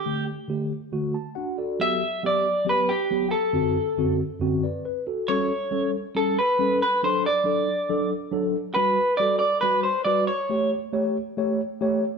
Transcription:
<<
  \new Staff \with { instrumentName = "Clean electric guitar" } { \time 4/4 \key g \major \tempo 4 = 138 g'8 r2. r8 | e''4 d''4 b'8 g'4 a'8~ | a'4. r2 r8 | cis''4. r8 a'8 b'4 b'8 |
c''8 d''2 r4. | b'4 d''8 d''8 b'8 c''8 d''8 cis''8~ | cis''8 r2. r8 | }
  \new Staff \with { instrumentName = "Tine electric piano" } { \time 4/4 \key g \major << { r2 r8 a''8 <d' fis' fis''>8 <fis' a' d''>8~ | <fis' a' d''>8 r2. r8 | r2 r8 <b' d''>8 b'8 <fis' a'>8~ | <fis' a'>8 r2. r8 |
r1 | r1 | r1 | } \\ { <d a g'>8 r8 <d a g'>8 r8 <d a fis'>8 r4. | <fis b g'>8 r8 <fis b g'>8 r8 <fis b g'>8 r8 <fis b g'>8 r8 | <fis, d c' fis'>8 r8 <fis, d c' fis'>8 r8 <fis, d c' fis'>8 r4. | <g cis' a'>8 r8 <g cis' a'>8 r8 <g cis' a'>8 r8 <g cis' a'>8 r8 |
<fis d' a'>8 r8 <fis d' a'>8 r8 <fis d' a'>8 r8 <fis d' a'>8 r8 | <g fis' b'>8 r8 <g fis' a'>8 r8 <g fis' b'>8 r8 <g fis' b'>8 r8 | <a g' cis''>8 r8 <a g' cis''>8 r8 <a g' cis''>8 r8 <a g' cis''>8 r8 | } >> }
>>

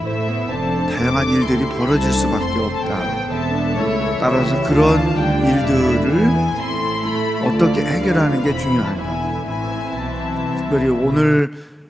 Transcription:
<<
  \new Staff \with { instrumentName = "Violin section" } { \time 4/4 \key a \minor \tempo 4 = 128 e''4 a''4 d'''4 c'''8. b''16 | a''4 c'''8. a''16 g''4 a''4 | cis''4 e''4 a''4 g''8. f''16 | e''4 gis''4 c'''4 b''8. a''16 |
d''4 f''4 b''8. a''16 gis''4 | gis''4 a''2 r4 | }
  \new Staff \with { instrumentName = "Violin section" } { \time 4/4 \key a \minor << { c''4 c''4 a'4 a'4 | c''4 c''4 c''4 e''4 | e''4 cis''4 f''4 d''4~ | d''4 gis'4 a'2 |
a'4 b'4 c''4 e''4 | e''2.~ e''8 r8 | } \\ { c''4 a'4 a'4 g'4 | a'4 a'2. | a'4 g'4 f'2 | e'4 e'4 e'8 e'4. |
f'4 f'4 e'2 | e'2.~ e'8 r8 | } >> }
  \new Staff \with { instrumentName = "Viola section" } { \time 4/4 \key a \minor << { e'4 d'4 c'8 d'8 e'4 | e'8 d'8 c'2 c'8 d'8 | e'4 e'4 d'4 d'4~ | d'4 b4 c'4 e'4 |
f'8 d'8 d'4 c'4 b4 | c'2.~ c'8 r8 | } \\ { a8 b8 c'2. | a2 c'8 b4. | a8 e4. f8 f8 g4 | gis8 a8 b8 b8 a2~ |
a4 g8 f8 e4 e8 d8 | e2.~ e8 r8 | } >> }
  \new Staff \with { instrumentName = "Cello section" } { \clef bass \time 4/4 \key a \minor a,4 f,4 e,4 d,4 | c,4 f,4 a,4 e,4 | cis,4 cis4 d,4 d4 | e,4 e4 a,4 a4 |
d,4 d4 e,4 e,4 | a,4 b,4 c4 b,4 | }
  \new Staff \with { instrumentName = "Double bass section" } { \clef bass \time 4/4 \key a \minor a,,4 f,,4 e,,4 d,4 | c,4 f,,4 a,,4 e,,4 | cis,4 cis,4 d,4 d,4 | e,,4 e,4 a,,4 a,4 |
d,4 d,4 e,,4 e,,4 | a,,4 b,,4 c,4 b,,4 | }
>>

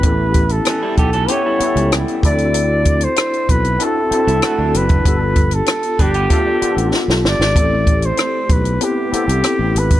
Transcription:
<<
  \new Staff \with { instrumentName = "Flugelhorn" } { \time 4/4 \key a \minor \tempo 4 = 96 b'8. a'8. a'8 cis''4 r8 d''8~ | d''8. c''8. b'8 a'4. b'8~ | b'8. a'8. g'4. r8 d''8~ | d''8. c''8. b'8 g'4. b'8 | }
  \new Staff \with { instrumentName = "Tine electric piano" } { \time 4/4 \key a \minor <b cis' e' g' a'>4. r8 <b cis' e' g' a'>8 <b cis' e' g' a'>4 <c' d' e' fis' a'>8~ | <c' d' e' fis' a'>4 r4 <c' d' e' fis' a'>8 <c' d' e' fis' a'>4 r8 | <b d' f' g' a'>4. r8 <b d' f' g' a'>8 <b d' f' g' a'>4 r8 | <a c' e' g' a'>4. r8 <b c' e' g' b'>8 <b c' e' g' a'>4 r8 | }
  \new Staff \with { instrumentName = "Clean electric guitar" } { \time 4/4 \key a \minor r4 <e cis'>16 <g e'>16 <b g'>16 <cis' a'>16 <b g'>16 <g e'>4~ <g e'>16 r8 | r2 r8. e'16 <a fis'>16 <fis d'>8. | r4. <d' b'>16 <b g'>16 <a f'>16 <f d'>4. r16 | r1 | }
  \new Staff \with { instrumentName = "Fingered electric bass" } { \clef bass \time 4/4 \key a \minor a,,4 r8 b,,8 r8. cis,8 r16 d,8~ | d,4 r8 b,,8 r8. c,16 r16 d,16 fis,,8 | g,,4 r8 g,,8 r8. a,,16 r16 b,,16 g,,16 gis,,16 | a,,4 r8 b,,8 r8. c,16 r16 a,,16 gis,,8 | }
  \new DrumStaff \with { instrumentName = "Drums" } \drummode { \time 4/4 <hh bd>8 <hh bd>16 hh16 <hh ss>8 <hh bd>16 hh16 hh8 hh16 hh16 <hh ss>16 hh16 <hh bd>16 hh16 | hh8 <hh bd>16 hh16 <hh ss>16 hh16 <hh bd>16 hh16 hh8 hh16 hh16 <hh ss>8 hh16 <hh bd>16 | <hh bd>8 <hh bd>16 hh16 <hh ss>16 hh16 <hh bd>16 hh16 <hh bd>8 hh16 hh16 sn16 sn16 sn16 sn16 | <hh bd>8 <hh bd>16 hh16 <hh ss>8 <hh bd>16 hh16 hh8 hh16 hh16 <hh ss>8 hh16 <hh bd>16 | }
>>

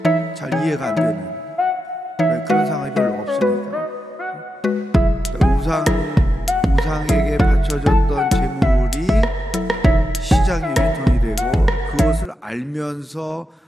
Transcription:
<<
  \new Staff \with { instrumentName = "Soft synth lead" } { \time 4/4 \key cis \minor \tempo 4 = 98 e''16 r8 gis''16 r16 e''16 e''16 r8. fis''16 r8. e''16 r16 | fis''16 r8 dis''16 r16 cis''16 b'16 r16 dis''16 r8 fis''16 r4 | e''16 r8 gis''16 r16 e''16 e''16 r8. fis''16 r8. e''16 r16 | fis''16 r8 a''16 r16 fis''16 fis''16 r16 e''16 r8 e''16 r4 |
e''16 r8 gis''16 r16 e''16 e''16 r8. fis''16 r8. e''16 r16 | }
  \new Staff \with { instrumentName = "Synth pluck" } { \time 4/4 \key cis \minor <e dis' cis''>16 r8 <e dis' cis''>16 r8 <e dis' cis''>16 r4. r16 <e dis' cis''>16 r16 | <gis fis' b'>16 r8 <gis fis' b'>16 r8 <gis fis' b'>16 r4. r16 <gis fis' b'>16 r16 | <fis e' gis'>16 r8 <fis e' gis'>16 r8 <fis e' gis'>16 r4. r16 <fis e' gis'>16 r16 | <fis e' a'>16 r8 <fis e' a'>16 r8 <fis e' a'>16 r4. r16 <fis e' a'>16 r16 |
<e dis' cis''>16 r8 <e dis' cis''>16 r8 <e dis' cis''>16 r4. r16 <e dis' cis''>16 r16 | }
  \new Staff \with { instrumentName = "808-style bass" } { \clef bass \time 4/4 \key cis \minor r1 | r1 | e,,8. e,,8 r16 fis,,16 r16 e,,8. fis,,8. gis,,8 | fis,,8. fis,,8 r16 e,,16 r16 fis,,8. fis,,8. e,,8 |
e,,8. e,,8 r16 fis,,16 r16 e,,8. fis,,8. gis,,8 | }
  \new DrumStaff \with { instrumentName = "Drums" } \drummode { \time 4/4 r4 r4 r4 r4 | r4 r4 r4 r4 | bd8 hh16 bd16 r8 <hh ss>8 bd8 hh16 bd16 ss8 hh8 | bd8 hh16 bd16 r8 hh8 bd8 hh16 bd16 ss8 hh16 ss16 |
bd8 hh16 bd16 r8 <hh ss>8 bd8 hh16 bd16 ss8 hh8 | }
>>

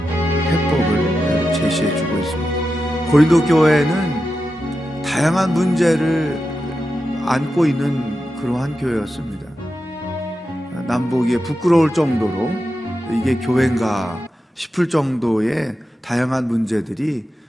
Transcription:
<<
  \new Staff \with { instrumentName = "Violin section" } { \time 12/8 \key fis \major \tempo 4. = 50 cis''2. fis''2. | fis''2. eis''2~ eis''8. r16 | cis''8 cis''8 cis''8 cis''8 cis''8 cis''8 cis''8 cis''8 cis''8 cis''8 cis''8 cis''8 | }
  \new Staff \with { instrumentName = "Violin section" } { \time 12/8 \key fis \major gis'4 fis'16 b'16 dis''4 cis''16 ais'16 b'4 ais'8 gis'4 fis'8 | cis'1~ cis'4. r8 | dis'4 cis'8 ais'4 gis'8 fis'4 eis'16 gis'16 fis'4 gis'8 | }
  \new Staff \with { instrumentName = "Viola section" } { \time 12/8 \key fis \major << { fis'2. fis'2. | fis'2. gis'2~ gis'8. r16 | fis'8 fis'8 fis'8 fis'8 fis'8 fis'8 fis'8 fis'8 fis'8 fis'8 fis'8 fis'8 | } \\ { ais2. b2. | ais2 b4 cis'2~ cis'8. r16 | cis'8 cis'8 cis'8 cis'8 cis'8 cis'8 cis'8 cis'8 cis'8 cis'8 cis'8 cis'8 | } >> }
  \new Staff \with { instrumentName = "Cello section" } { \time 12/8 \key fis \major cis'4. cis'4. b2. | ais1~ ais4~ ais16 r8. | fis2. ais4. ais4. | }
  \new Staff \with { instrumentName = "Double bass section" } { \clef bass \time 12/8 \key fis \major e,2. dis,2. | cis,1~ cis,4.~ cis,16 r16 | fis,8 fis,8 fis,8 fis,8 fis,8 fis,8 fis,8 fis,8 fis,8 fis,8 fis,8 fis,8 | }
>>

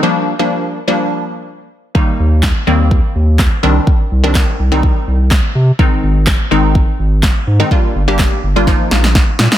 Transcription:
<<
  \new Staff \with { instrumentName = "Synth stab" } { \time 4/4 \key g \phrygian \tempo 4 = 125 <f g bes d'>8. <f g bes d'>8. r16 <f g bes d'>4.~ <f g bes d'>16 r8 | <ees g bes ees'>4~ <ees g bes ees'>16 r16 <ees g bes c'>4.~ <ees g bes c'>16 r16 <ees g c' d'>8~ | <ees g c' d'>8 r16 <ees g c' d'>8. r16 <ees g c' ees'>4.~ <ees g c' ees'>16 r8 | <ees aes c' ees'>4~ <ees aes c' ees'>16 r16 <ees aes c' ees'>4.~ <ees aes c' ees'>16 r8 <ees aes c' ees'>16 |
<g bes d' f'>8. <g bes d' g'>8. r16 <g bes d' f'>16 <f bes ees' f'>4.~ <f bes ees' f'>16 r16 | }
  \new Staff \with { instrumentName = "Sub bass" } { \clef bass \time 4/4 \key g \phrygian r1 | r8 ees,4 ees,4 ees,4 c,8 | r8 c,4 c,4 c,4 c8 | r8 aes,,4 aes,,4 aes,,4 aes,8 |
r8 g,,4 g,,4 bes,,4 bes,16 r16 | }
  \new DrumStaff \with { instrumentName = "Drums" } \drummode { \time 4/4 r4 r4 r4 r4 | bd4 <hc bd sn>4 bd4 <hc bd sn>4 | bd4 <hc bd sn>4 bd4 <hc bd sn>4 | bd4 <hc bd sn>4 bd4 <hc bd sn>4 |
bd4 <hc bd sn>4 <bd sn>8 sn16 sn16 <bd sn>8 sn16 sn16 | }
>>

